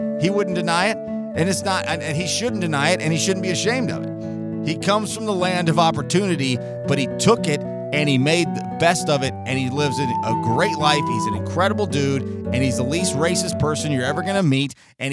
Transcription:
Already playing: nylon-string guitar D3 A3 D4, flute D5
0.24 nylon-string guitar D4
0.52 nylon-string guitar A3
0.76 flute E5
0.82 nylon-string guitar D4
1.07 nylon-string guitar A3
1.31 nylon-string guitar G2, flute D5
1.63 nylon-string guitar B3
1.92 nylon-string guitar D3
2.20 nylon-string guitar B3
2.46 nylon-string guitar A2, flute C#5
2.79 nylon-string guitar A3
3.07 nylon-string guitar E3
3.37 nylon-string guitar A3
3.65 nylon-string guitar E3
3.93 nylon-string guitar A3
4.23 nylon-string guitar E3
4.52 nylon-string guitar A3
4.81 nylon-string guitar B3
5.10 nylon-string guitar A3
5.39 nylon-string guitar E3
5.69 nylon-string guitar A3
5.97 nylon-string guitar B2, flute B4
6.26 nylon-string guitar F#3
6.55 nylon-string guitar B3, flute D5
6.84 nylon-string guitar F#3
7.11 nylon-string guitar B3
7.37 nylon-string guitar F#3
7.65 nylon-string guitar B3, flute E5
7.93 nylon-string guitar F#3
8.20 nylon-string guitar G3, flute F#5
8.44 nylon-string guitar F#3
8.71 nylon-string guitar B3
8.99 nylon-string guitar F#3
9.24 nylon-string guitar G2, flute G5
9.51 nylon-string guitar G3
9.76 nylon-string guitar E3, flute A5
10.03 nylon-string guitar G3
10.29 nylon-string guitar E3
10.55 nylon-string guitar G3
10.80 nylon-string guitar E3, flute B5
11.08 nylon-string guitar G3
11.33 nylon-string guitar G2, flute C#5
11.60 nylon-string guitar A3
11.90 nylon-string guitar G3
12.17 nylon-string guitar A3
12.44 nylon-string guitar F#2, flute D5
12.71 nylon-string guitar A3
12.97 nylon-string guitar F#3, flute E5
13.24 nylon-string guitar A3
13.52 nylon-string guitar G2
13.79 nylon-string guitar B3
14.06 nylon-string guitar G3, flute F#5
14.35 nylon-string guitar B3

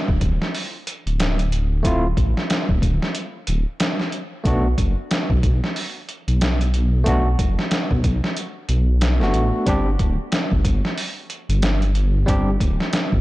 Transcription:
0.08 detuned saw bass D1, kick
0.21 detuned saw bass D1, kick, closed hi-hat
0.42 snare
0.55 open hi-hat
0.87 closed hi-hat
1.06 detuned saw bass D1, closed hi-hat
1.20 snare, closed hi-hat
1.39 closed hi-hat
1.52 closed hi-hat
1.83 detuned saw bass D1, tine electric piano A3 C4 E4 F4, kick, closed hi-hat
2.17 detuned saw bass A1, kick, closed hi-hat
2.37 snare
2.50 snare, closed hi-hat
2.69 detuned saw bass D1, kick
2.82 detuned saw bass D1, kick, closed hi-hat
3.02 snare
3.15 closed hi-hat
3.47 detuned saw bass D1, closed hi-hat
3.80 snare, closed hi-hat
4.00 snare
4.12 closed hi-hat
4.44 detuned saw bass B1, tine electric piano A3 B3 D4 F#4, kick, closed hi-hat
4.78 detuned saw bass F#1, kick, closed hi-hat
5.11 snare, closed hi-hat
5.30 detuned saw bass B1, kick
5.43 detuned saw bass B1, kick, closed hi-hat
5.64 snare
5.76 open hi-hat
6.09 closed hi-hat
6.28 detuned saw bass B1, closed hi-hat
6.41 snare, closed hi-hat
6.61 closed hi-hat
6.74 closed hi-hat
7.04 detuned saw bass B1, tine electric piano A3 B3 D4, kick, closed hi-hat
7.08 tine electric piano F#4
7.39 detuned saw bass F#1, kick, closed hi-hat
7.59 snare
7.71 snare, closed hi-hat
7.91 detuned saw bass B1, kick
8.04 detuned saw bass B1, kick, closed hi-hat
8.24 snare
8.37 closed hi-hat
8.69 detuned saw bass B1, closed hi-hat
9.01 snare, closed hi-hat
9.20 detuned saw bass F#1, tine electric piano A3 B3 D4 F#4, snare
9.34 detuned saw bass A1, closed hi-hat
9.66 detuned saw bass G1, tine electric piano G3 C4 D4 G4, kick, closed hi-hat
9.99 detuned saw bass D1, kick, closed hi-hat
10.32 snare, closed hi-hat
10.52 detuned saw bass G1, kick
10.65 detuned saw bass G1, kick, closed hi-hat
10.85 snare
10.98 open hi-hat
11.30 closed hi-hat
11.49 detuned saw bass G1, closed hi-hat
11.62 snare, closed hi-hat
11.82 closed hi-hat
11.95 closed hi-hat
12.26 detuned saw bass G1, tine electric piano G3 C4 D4 G4, kick, closed hi-hat
12.60 detuned saw bass D1, kick, closed hi-hat
12.80 snare
12.93 snare, closed hi-hat
13.12 detuned saw bass G1, kick

